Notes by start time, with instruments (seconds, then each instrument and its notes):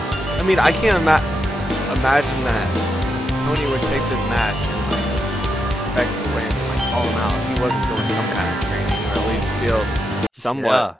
Already playing: distorted electric guitar C3 G3 C4, clean electric guitar E3 G3 E4
0.12 picked electric bass G1, distorted electric guitar G2 D3, clean electric guitar G2 F5, kick, ride
0.16 distorted electric guitar G3
0.27 clean electric guitar D5
0.39 clean electric guitar A#3 C5, kick, ride
0.52 picked electric bass C2
0.65 clean electric guitar G3 D5, snare, ride
0.91 picked electric bass G1, distorted electric guitar D3 G3, clean electric guitar D4, kick, ride
0.95 distorted electric guitar G2
1.17 picked electric bass C2, clean electric guitar A#3, kick, ride
1.44 clean electric guitar G3, kick, ride
1.59 picked electric bass G1
1.69 distorted electric guitar G2 D3, clean electric guitar D4, snare, ride
1.73 distorted electric guitar G3
1.95 picked electric bass C2, distorted electric guitar C3 G3, clean electric guitar C3, kick, ride
2.01 distorted electric guitar C4
2.22 picked electric bass A1, clean electric guitar C3, ride
2.49 clean electric guitar C4, kick, ride
2.65 picked electric bass F2
2.74 distorted electric guitar C3 G3 C4, clean electric guitar G3, snare, ride
3.02 picked electric bass A1, clean electric guitar D#4, kick, ride
3.29 picked electric bass C3, clean electric guitar C4, kick, ride
3.54 picked electric bass A#1, distorted electric guitar G3 C4, clean electric guitar G3 C5, kick, ride
3.59 distorted electric guitar C3
3.70 snare
3.82 picked electric bass A1, clean electric guitar D#4, snare, ride
4.11 picked electric bass G1, clean electric guitar C4, ride
4.36 picked electric bass G1, distorted electric guitar G2 D3, clean electric guitar G2 F5, kick, ride
4.40 distorted electric guitar G3
4.51 clean electric guitar D5
4.64 clean electric guitar A#3 C5, kick, ride
4.77 picked electric bass C2
4.91 clean electric guitar G3 D5, snare, ride
5.14 picked electric bass G1, distorted electric guitar D3 G3, kick, ride
5.19 distorted electric guitar G2, clean electric guitar D4
5.44 picked electric bass C2, clean electric guitar A#3, kick, ride
5.71 clean electric guitar G3, kick, ride
5.86 picked electric bass G1
5.96 distorted electric guitar G2 D3, clean electric guitar D4, snare, ride
6.00 distorted electric guitar G3
6.24 picked electric bass D2, clean electric guitar A#3, ride
6.50 picked electric bass C2, distorted electric guitar C3 G3 C4, clean electric guitar C3, kick, ride
6.77 clean electric guitar G3 G5, kick, ride
6.92 picked electric bass E2, clean electric guitar D5
7.03 clean electric guitar E3, snare, ride
7.29 picked electric bass A1, distorted electric guitar C3 G3 C4, clean electric guitar E4, kick, ride
7.57 picked electric bass C3, clean electric guitar G3, kick, ride
7.71 clean electric guitar A#5
7.83 clean electric guitar E3, kick, ride
7.97 picked electric bass A2, clean electric guitar G5, snare
8.09 distorted electric guitar C3 G3 C4, clean electric guitar E4, snare, ride
8.35 picked electric bass E2, clean electric guitar G3, ride
8.62 picked electric bass G1, distorted electric guitar G2 D3, clean electric guitar G2, kick, ride
8.66 distorted electric guitar G3
8.89 clean electric guitar A#3 G5, kick, ride
9.05 picked electric bass C2
9.15 clean electric guitar G3, snare, ride
9.42 picked electric bass G1, distorted electric guitar D3 G3, clean electric guitar D4, kick, ride
9.46 distorted electric guitar G2
9.68 picked electric bass C2, clean electric guitar A#3, kick, ride
9.95 clean electric guitar G3, kick, ride
10.09 picked electric bass G2, snare
10.23 distorted electric guitar G2, snare, ride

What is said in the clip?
I mean, I can't ima- imagine that Tony would take this match and like expect to win and like call him out if he wasn't doing some kind of training or at least feel somewhat Yeah.